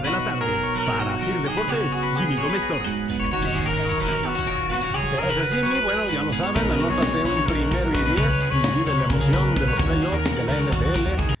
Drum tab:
HH |-------|-------|-------|-------|
SD |-------|-------|-------|-------|
BD |-------|-------|-------|-------|

HH |xxxxxxx|xxxxxxx|xxxxxxx|
SD |-oo---o|--o----|--o--o-|
BD |o---ooo|o---ooo|o---ooo|